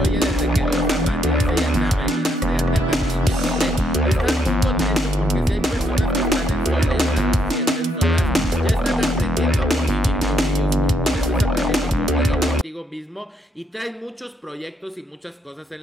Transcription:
Already playing: fm bass G1, synth drone E3 B3 D4
0.05 kick, closed hi-hat
0.22 wobble bass B1, snare, closed hi-hat
0.30 kick, snare
0.39 open hi-hat
0.56 wobble bass E1, kick, closed hi-hat
0.72 snare, closed hi-hat
0.89 wobble bass E1, snare, closed hi-hat
1.06 fm bass E1, kick, closed hi-hat
1.23 wobble bass D2, closed hi-hat
1.40 kick, closed hi-hat
1.49 cross-stick
1.57 snare, closed hi-hat
1.66 cross-stick
1.74 fm bass G1, open hi-hat
1.91 kick, closed hi-hat
2.08 snare, closed hi-hat
2.25 snare, closed hi-hat
2.42 fm bass F1, cross-stick, closed hi-hat
2.59 closed hi-hat, swell
2.67 cross-stick
2.76 kick, closed hi-hat
2.93 snare, closed hi-hat
3.01 kick, snare
3.10 open hi-hat
3.27 wobble bass E1, synth drone E4, kick, closed hi-hat, crash
3.44 snare, closed hi-hat
3.60 wobble bass E1, snare, closed hi-hat
3.77 fm bass E1, kick, closed hi-hat
3.94 wobble bass D2, closed hi-hat
4.11 kick, closed hi-hat
4.20 cross-stick
4.28 snare, closed hi-hat
4.37 cross-stick
4.45 fm bass G1, open hi-hat
4.62 kick, closed hi-hat
4.79 fm bass G1, snare, closed hi-hat
4.96 snare, closed hi-hat
5.13 closed hi-hat
5.30 closed hi-hat
5.47 kick, closed hi-hat
5.64 wobble bass B1, snare, closed hi-hat
5.72 kick, snare
5.81 open hi-hat
5.98 wobble bass E1, kick, closed hi-hat
6.15 snare, closed hi-hat
6.32 wobble bass E1, snare, closed hi-hat
6.49 fm bass E1, kick, closed hi-hat
6.66 wobble bass D2, closed hi-hat
6.83 kick, closed hi-hat
6.91 cross-stick
7.00 snare, closed hi-hat
7.08 cross-stick
7.16 fm bass G1, open hi-hat
7.33 kick, closed hi-hat
7.50 snare, closed hi-hat
7.67 snare, closed hi-hat
7.84 closed hi-hat
8.01 fm bass E2, closed hi-hat
8.10 cross-stick
8.18 kick, closed hi-hat
8.35 fm bass E1, snare, closed hi-hat
8.44 kick, snare
8.52 wobble bass E2, open hi-hat
8.69 wobble bass E1, synth drone D4, kick, closed hi-hat
8.86 snare, closed hi-hat
9.03 wobble bass E1, snare, closed hi-hat
9.20 fm bass E1, kick, closed hi-hat
9.37 wobble bass D2, closed hi-hat
9.54 kick, closed hi-hat
9.62 cross-stick
9.71 snare, closed hi-hat
9.79 cross-stick
9.87 fm bass G1, open hi-hat
10.04 kick, closed hi-hat
10.21 fm bass G1, snare, closed hi-hat
10.38 snare, closed hi-hat
10.55 closed hi-hat
10.72 closed hi-hat
10.81 fm bass F#1
10.89 kick, closed hi-hat
11.06 wobble bass B1, snare, closed hi-hat
11.15 kick, snare
11.23 open hi-hat
11.40 wobble bass E1, kick, closed hi-hat
11.57 snare, closed hi-hat
11.74 wobble bass E1, snare, closed hi-hat
11.91 fm bass E1, kick, closed hi-hat
12.08 wobble bass D2, closed hi-hat
12.25 kick, closed hi-hat
12.33 cross-stick
12.42 snare, closed hi-hat
12.50 cross-stick

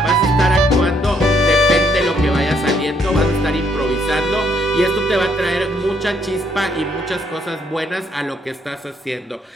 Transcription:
Already playing: upright bass A1
0.07 clarinet B5, snare
0.22 upright bass B1, hollow-body jazz guitar D3 F#3 B3 D4 G4, clarinet A5, snare
0.39 snare
0.55 clarinet D5, floor tom
0.70 upright bass D2, hollow-body jazz guitar D3 F#3 B3 D4 G4, honky-tonk piano B3 D4 F#4 G4 B4, snare, hi-hat pedal
1.04 kick, crash
1.20 upright bass G1, hollow-body jazz guitar D3 F#3 B3 D4 G4, honky-tonk piano D4 F#4 G4 B4, clarinet B4, fiddle D5, brush sweep, kick
1.69 hollow-body jazz guitar D3 F#3 B3 D4 G4, snare, hi-hat pedal
2.00 clarinet G4, fiddle B4, snare
2.13 upright bass D2, clarinet D4, fiddle F#4 G4
2.17 hollow-body jazz guitar D3 F#3 B3 D4 G4, clarinet D4, high tom
2.35 high tom
2.51 high tom
2.66 hollow-body jazz guitar D3 F#3 B3 D4 G4, honky-tonk piano D4 F#4 G4 A4, snare, hi-hat pedal
3.00 kick, crash
3.09 honky-tonk piano G2 D3
3.14 upright bass G1, hollow-body jazz guitar G2 D3 B3 D4 G4, clarinet G4, honky-tonk piano A4, fiddle B4, kick, crash
3.21 honky-tonk piano B4
3.48 cymbal swell

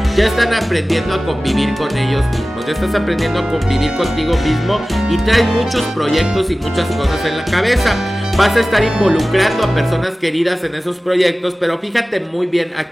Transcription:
Already playing: upright bass C#2, trombone section G3 C#4 E4, trumpet section C#4 G4 B4 E5
0.05 kick, crash
0.19 upright bass D2, trombone section A3 D4 F#4, trumpet section D4 A4 C#5 F#5
0.61 upright bass F#2, snare, hi-hat pedal, ride
0.90 trombone section A3 D4 F#4, trumpet section A4 F#5, snare, ride
0.94 trumpet section D4 C#5
1.04 upright bass D2
1.35 trombone section A3 C#4 F#4, trumpet section D4 A4 C#5 F#5
1.47 upright bass C#2, trombone section C#3 F#3 A3, trumpet section A5, snare, hi-hat pedal, ride
1.51 trumpet section F#4 C#5 D5
1.76 muted upright bass stroke, ride
1.90 upright bass B1, trombone section B2 D#3 G#3, trumpet section F#4 B4 D#5 G#5, snare, ride
2.19 kick
2.33 upright bass D#2, trombone section F#3 B3 D#4, trumpet section B3 F#4 G#4 D#5, snare, hi-hat pedal, ride
2.61 ride
2.76 upright bass C#2, ride
3.18 upright bass G#1, trombone section G#3 B3 F4, trumpet section D#4 G#4 B4 F5, snare, hi-hat pedal, ride
3.61 upright bass F#1, trombone section A#3 C#4 F#4, trumpet section C#4 A#4 F5 F#5, ride
4.04 upright bass F1, snare, hi-hat pedal, ride
4.33 trombone section A#3 C#4 F#4, trumpet section C#4 A#4 F5 F#5, kick, crash
4.47 upright bass A#1
4.76 trombone section A#3 C#4 F#4, trumpet section C#4 F4 A#4 F#5, muted upright bass stroke
4.89 upright bass C#2, trombone section C#3 F#3 A#3, trumpet section F#4 C#5 F5 A#5, snare, hi-hat pedal, ride
5.19 kick, ride
5.32 upright bass F2, trombone section C3 D#3 A3, trumpet section G4 C5 D#5 A5, ride
5.61 trombone section C4 D#4 G4, trumpet section D#4 A4 C5 G5
5.75 upright bass A2, trombone section C4 D#4 G4, trumpet section D#4 A4 C5 G5, snare, hi-hat pedal, ride
6.03 trombone section A3 C4 F4, trumpet section C5
6.07 trumpet section D#4 A4 F5
6.18 upright bass G2, ride
6.32 upright bass F2
6.47 upright bass D#2
6.60 upright bass F2, trombone section A3 C4 F4, trumpet section D#4 A4 C5 F5, hi-hat pedal
6.76 snare
6.90 snare
7.04 upright bass E2, trombone section B3 D4 G4, trumpet section E4 B4 D5 G5, kick, crash
7.47 upright bass F#2, snare, hi-hat pedal, ride
7.76 trombone section B3 D4 G4, trumpet section E4 B4 D5 G5, kick, crash
7.90 upright bass G2
8.18 trombone section B3 D4 G4, trumpet section E4 B4 D5 G5
8.32 upright bass E2, trombone section D3 G3 B3, trumpet section G4 D5 E5 B5, snare, hi-hat pedal, ride
8.63 ride
8.74 upright bass A1, trombone section C#3 E3 A3, trumpet section G4 C#5 E5 A5, ride
9.18 upright bass A#1, trombone section G3 C#4 E4, trumpet section C#4 G4 B4 E5, snare, hi-hat pedal, ride
9.48 muted upright bass stroke, snare
9.62 upright bass B1, ride

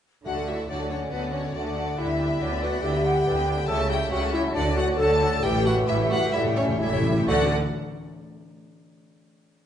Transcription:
0.25 double bass section D2, cello section D3, timpani D3, viola section F#3 F#4, bassoon A3, french horn section F#4, clarinet F#4, flute section D5, violin section F#5 A5
0.37 viola section A3 A4, violin section D5 F#5
0.47 viola section F#3 F#4, french horn section E4, clarinet E4, violin section E5 F#5 A5
0.59 viola section A3 A4, violin section D5 F#5
0.69 double bass section D2, cello section D3, bassoon F#3, viola section F#3 F#4, clarinet D4, french horn section D4, violin section D5 F#5 A5
0.80 viola section A3 A4, violin section D5 F#5
0.90 viola section F#3 F#4, french horn section C#4, clarinet C#4, violin section C#5 F#5 A5
1.01 viola section A3 A4, violin section D5 F#5
1.11 double bass section D2, cello section D3, bassoon F#3, viola section F#3 F#4, french horn section B3, clarinet B3, violin section B4 F#5 A5
1.23 viola section A3 A4, violin section D5 F#5
1.33 viola section F#3 F#4, french horn section C#4, clarinet C#4, violin section C#5 F#5 A5
1.44 viola section A3 A4, violin section D5 F#5
1.54 double bass section D2, cello section D3, viola section F#3 F#4, bassoon A3, clarinet D4, french horn section D4, violin section D5 F#5 A5, flute section F#5
1.65 viola section A3 A4, violin section D5 F#5
1.75 viola section F#3 F#4, violin section F#5 A5, flute section F#5
1.86 viola section A3 A4, violin section D5 F#5
1.97 double bass section D2, cello section D3, bassoon G3, viola section D4 E4, french horn section E4, clarinet E4, violin section D5 E5 G5, flute section E5
2.08 viola section B3 D4, violin section E5 B5
2.17 viola section D4 E4, violin section D5 G5
2.28 viola section B3 D4, violin section E5 B5
2.39 double bass section D2, cello section D3, bassoon F#3, viola section D4 E4, violin section D5 G5, flute section D5
2.50 viola section B3 D4, violin section E5 B5
2.60 bassoon E3, viola section D4 E4, french horn section F#4, clarinet F#4, violin section D5 F#5 G5
2.71 viola section B3 D4, violin section E5 B5
2.81 double bass section D2, cello section D3, bassoon D3, viola section D4 E4, french horn section G4, clarinet G4, violin section D5 G5, flute section E5
2.93 viola section B3 D4, violin section E5 B5
3.04 viola section D4 E4, violin section D5 G5, flute section F#5
3.13 viola section B3 D4, violin section E5 B5
3.26 double bass section D2, cello section D3, bassoon E3, viola section D4 E4, violin section D5 G5, flute section G5
3.36 viola section B3 D4, violin section E5 B5
3.46 bassoon D3, viola section D4 E4, violin section D5 G5
3.57 viola section B3 D4, violin section E5 B5
3.68 double bass section C#2, cello section C#3, bassoon C#3, viola section G3 E4, clarinet A4, french horn section A4, violin section C#5 G5 A5, flute section E5
3.79 viola section A3 C#4, violin section E5 A5
3.89 viola section G3 E4, clarinet G4, french horn section G4, violin section C#5 G5
4.01 viola section A3 C#4, violin section E5 A5
4.10 double bass section C#2, cello section C#3, bassoon F#3, viola section G3 E4, french horn section F#4, clarinet F#4, violin section C#5 F#5 G5
4.22 viola section A3 C#4, violin section E5 A5
4.33 viola section G3 E4, french horn section E4, clarinet E4, violin section C#5 E5 G5
4.43 viola section A3 C#4, violin section E5 A5
4.53 double bass section D2, cello section D3, viola section F#3 A4, french horn section D4, clarinet D4, flute section D5, violin section D5 F#5
4.65 viola section A3 F#4, violin section D5 A5
4.76 viola section F#3 A4, french horn section F#4, clarinet F#4, violin section F#5
4.87 viola section A3 F#4, violin section D5 A5
4.96 double bass section D2, cello section D3, viola section F#3 A4, french horn section A4, clarinet A4, flute section D5, violin section A5
5.01 violin section F#5
5.10 viola section A3 F#4, violin section D5 A5
5.21 viola section F#3 A4, violin section F#5
5.32 viola section A3 F#4, violin section D5 A5
5.43 double bass section A1, cello section A2, timpani A2, bassoon E3, viola section G3 A4, french horn section G4, clarinet G4, flute section E5, violin section E5 G5
5.52 timpani A2, viola section A3 G4
5.56 violin section C#5 G5
5.65 timpani A2, viola section G3 A4, french horn section F#4, clarinet F#4, violin section E5 F#5
5.75 timpani A2, viola section A3 G4, violin section C#5 G5
5.83 timpani A2
5.87 double bass section A1, cello section A2, timpani A2, viola section G3 A4, french horn section E4, clarinet E4, violin section E5
5.99 viola section A3 G4, violin section C#5 G5
6.06 timpani A2, clarinet F#4
6.11 timpani A2, viola section G3 A4, french horn section F#4, violin section E5 F#5
6.21 timpani A2, viola section A3 G4, violin section C#5 G5
6.29 timpani A2, clarinet E4
6.33 double bass section A1, cello section A2, timpani A2, viola section G3 A4, bassoon G3, french horn section E4, violin section E5
6.44 timpani A2, viola section A3 G4, violin section C#5 G5
6.53 timpani A2, viola section G3 A4, clarinet C#4
6.57 timpani A2, french horn section C#4, violin section C#5 E5
6.68 timpani A2, viola section A3 G4, violin section C#5 G5
6.77 double bass section A1, timpani A2, cello section A2, viola section G3 A4, bassoon A3, clarinet E4, flute section C#5, violin section E5
6.81 timpani A2, french horn section E4
6.92 timpani A2, viola section A3 G4, violin section C#5 G5
7.02 timpani A2, viola section G3
7.06 viola section A4, violin section E5
7.10 timpani A2
7.17 timpani A2, viola section A3 G4, violin section C#5 G5
7.27 double bass section D2, bassoon D3, cello section D3, timpani D3, viola section A3 A4, clarinet F#4, french horn section F#4, flute section D5, violin section D5 F#5

